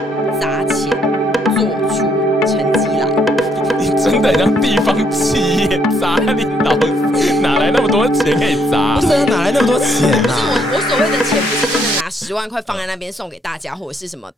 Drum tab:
SD |--------r---rr--|---------r----rr|--r-----r---rr--|---------r----rr|

SD |--------r---rr--|---------r----rr|--r-----r---rr--|